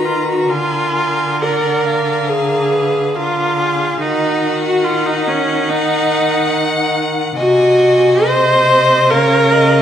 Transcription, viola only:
0.05 0.27 F4 medium
0.27 0.51 F#4 medium
0.50 1.44 F4 medium
1.42 2.31 A#4 medium
2.29 3.17 G#4 medium
3.15 3.99 F4 medium
4.00 4.63 D#4 medium
4.64 4.85 F#4 medium
4.84 5.07 F4 medium
5.06 5.29 D#4 medium
5.27 5.71 C#4 medium
5.70 6.95 D#4 medium
7.37 8.28 F#4 loud
8.26 9.12 C5 loud
9.11 9.81 A#4 loud

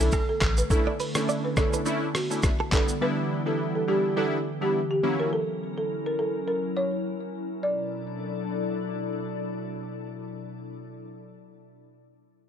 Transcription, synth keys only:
0.00 0.19 A3 medium
0.00 0.19 C#4 medium
0.00 0.19 D4 medium
0.00 0.19 E4 medium
0.70 0.91 A3 medium
0.70 0.92 C#4 medium
0.70 0.92 D4 medium
0.70 0.92 E4 loud
1.15 1.54 A3 medium
1.15 1.54 C#4 medium
1.15 1.54 D4 medium
1.15 1.54 E4 medium
1.57 1.84 A3 medium
1.57 1.84 C#4 medium
1.57 1.84 D4 medium
1.57 1.84 E4 medium
1.85 2.07 A3 loud
1.85 2.07 C#4 loud
1.85 2.07 D4 medium
1.85 2.07 E4 loud
2.30 2.50 A3 medium
2.30 2.50 C#4 medium
2.30 2.50 D4 medium
2.30 2.50 E4 medium
2.72 2.93 G3 medium
2.72 2.93 B3 medium
2.72 2.94 D4 medium
2.72 2.94 E4 medium
3.01 3.42 G3 medium
3.01 3.42 B3 medium
3.01 3.42 D4 medium
3.01 3.42 E4 loud
3.46 3.85 G3 medium
3.46 3.85 B3 medium
3.46 3.85 D4 medium
3.46 3.85 E4 medium
3.87 4.14 G3 medium
3.87 4.14 B3 medium
3.87 4.15 D4 medium
3.87 4.15 E4 medium
4.16 4.38 G3 loud
4.16 4.38 B3 medium
4.16 4.38 D4 medium
4.16 4.38 E4 loud
4.61 4.81 G3 medium
4.61 4.81 B3 medium
4.61 4.81 D4 medium
4.61 4.81 E4 medium
5.03 5.30 F#3 medium
5.03 5.30 A#3 medium
5.03 5.30 C#4 medium
5.03 5.30 E4 loud

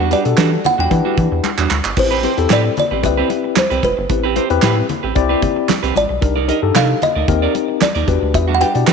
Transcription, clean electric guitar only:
0.00 0.10 G3 medium
0.00 0.11 D4 medium
0.00 0.12 F#4 loud
0.11 0.23 G3 medium
0.11 0.23 D4 medium
0.11 0.24 G4 medium
0.26 muted clean electric guitar stroke soft
0.38 0.53 G3 medium
0.38 0.52 D4 loud
0.38 0.51 F#4 loud
0.52 muted clean electric guitar stroke soft
0.65 muted clean electric guitar stroke soft
0.78 0.90 G3 medium
0.78 0.89 D4 medium
0.78 0.89 F#4 medium
0.91 muted clean electric guitar stroke soft
1.05 1.17 G3 medium
1.05 1.17 D4 medium
1.05 1.18 F#4 medium
1.18 muted clean electric guitar stroke soft
1.32 muted clean electric guitar stroke soft
1.44 muted clean electric guitar stroke soft
1.58 1.69 G3 medium
1.58 1.70 D4 medium
1.58 1.70 F#4 medium
1.70 muted clean electric guitar stroke soft
1.84 muted clean electric guitar stroke soft
1.97 muted clean electric guitar stroke soft
2.11 2.22 C4 medium
2.11 2.23 G4 medium
2.11 2.24 B4 medium
2.23 2.35 C4 medium
2.23 2.36 G4 medium
2.23 2.36 C5 medium
2.38 muted clean electric guitar stroke soft
2.50 2.65 C4 medium
2.50 2.64 G4 loud
2.50 2.63 B4 loud
2.65 muted clean electric guitar stroke medium
2.77 muted clean electric guitar stroke soft
2.91 3.02 C4 medium
2.91 3.02 G4 medium
2.91 3.01 B4 medium
3.03 muted clean electric guitar stroke soft
3.17 3.29 C4 medium
3.17 3.29 G4 medium
3.17 3.30 B4 medium
3.30 muted clean electric guitar stroke soft
3.44 muted clean electric guitar stroke soft
3.56 muted clean electric guitar stroke soft
3.70 3.82 C4 medium
3.70 3.82 G4 medium
3.70 3.83 B4 medium
3.83 muted clean electric guitar stroke soft
3.97 muted clean electric guitar stroke medium
4.09 muted clean electric guitar stroke soft
4.24 4.34 C4 medium
4.24 4.35 G4 medium
4.24 4.37 B4 medium
4.36 4.48 C4 medium
4.36 4.48 G4 medium
4.36 4.49 C5 medium
4.50 muted clean electric guitar stroke soft
4.62 4.77 C4 loud
4.62 4.76 G4 loud
4.62 4.75 B4 loud
4.77 muted clean electric guitar stroke soft
4.89 muted clean electric guitar stroke soft
5.03 5.14 C4 medium
5.03 5.14 G4 medium
5.03 5.14 B4 medium
5.16 muted clean electric guitar stroke soft
5.29 5.41 C4 medium
5.29 5.41 G4 medium
5.29 5.42 B4 medium
5.42 muted clean electric guitar stroke soft
5.56 muted clean electric guitar stroke soft
5.69 muted clean electric guitar stroke soft
5.83 5.94 C4 medium
5.83 5.95 G4 medium
5.83 5.95 B4 medium
6.09 muted clean electric guitar stroke medium
6.21 muted clean electric guitar stroke soft
6.36 6.47 D#4 medium
6.36 6.48 A#4 medium
6.36 6.49 D5 medium
6.48 6.60 D#4 medium
6.48 6.61 A#4 medium
6.48 6.61 D#5 medium
6.75 6.90 D#4 medium
6.75 6.89 A#4 loud
6.75 6.88 D5 loud
6.89 muted clean electric guitar stroke soft
7.01 muted clean electric guitar stroke soft
7.15 7.27 D#4 medium
7.15 7.26 A#4 medium
7.15 7.26 D5 medium
7.42 7.53 D#4 medium
7.42 7.54 A#4 medium
7.42 7.55 D5 medium
7.55 muted clean electric guitar stroke medium
7.68 muted clean electric guitar stroke soft
7.81 muted clean electric guitar stroke soft
7.95 8.08 D#4 medium
7.95 8.08 A#4 medium
7.95 8.08 D5 medium
8.07 muted clean electric guitar stroke soft
8.22 muted clean electric guitar stroke medium
8.34 muted clean electric guitar stroke soft
8.48 8.59 G3 medium
8.48 8.60 D4 medium
8.48 8.61 F#4 medium
8.60 8.72 G3 medium
8.60 8.73 D4 medium
8.60 8.73 G4 medium
8.74 muted clean electric guitar stroke soft
8.87 8.93 G3 medium
8.87 8.93 D4 loud
8.87 8.93 F#4 medium

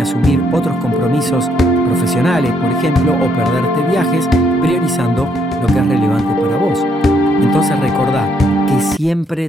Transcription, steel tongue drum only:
0.00 0.23 D4 medium
0.23 1.30 F3 medium
0.23 0.91 C4 medium
0.92 1.26 A4 medium
1.27 1.58 C4 medium
1.59 1.86 C4 medium
1.59 2.28 F4 medium
1.93 2.73 F3 medium
2.63 2.96 C4 medium
2.95 4.03 F3 medium
2.95 3.64 C4 medium
3.64 3.98 A4 medium
3.98 4.31 C4 medium
4.32 4.59 C4 medium
4.32 5.00 F4 medium
4.65 5.46 F3 medium
5.34 5.68 C4 medium
5.68 6.75 G3 medium
5.68 6.37 D4 medium
6.38 6.71 A#4 medium
6.71 7.03 D4 medium
7.04 7.31 D4 medium
7.04 7.72 G4 medium
7.38 8.19 G3 medium
8.07 8.39 D4 medium
8.40 8.97 G3 medium
8.40 8.97 D4 medium

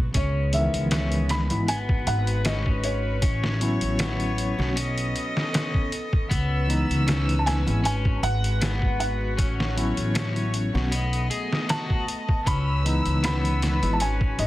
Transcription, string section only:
0.00 0.12 G#3 medium
0.00 0.12 B3 medium
0.00 0.12 F#4 medium
0.15 1.68 C#3 medium
0.15 1.67 G#3 medium
0.15 1.68 B3 medium
1.68 3.21 G#3 medium
1.68 4.74 F#4 medium
1.68 3.21 B4 medium
3.21 4.75 A3 medium
3.21 4.74 C#5 medium
4.77 6.29 B3 medium
4.77 6.29 A4 medium
4.77 6.29 D#5 medium
6.30 7.83 C#4 medium
6.30 9.35 B4 medium
6.30 7.83 E6 medium
7.83 9.36 G#3 medium
7.83 10.89 F#4 medium
9.39 10.90 A3 medium
9.39 10.91 C#5 medium
10.90 12.44 A3 medium
10.90 12.44 B3 medium
10.90 12.44 D#5 medium
12.44 13.98 C#4 medium
12.44 14.47 B4 medium
12.44 13.98 E6 medium
13.99 14.47 G#3 medium
13.99 14.47 F#4 medium

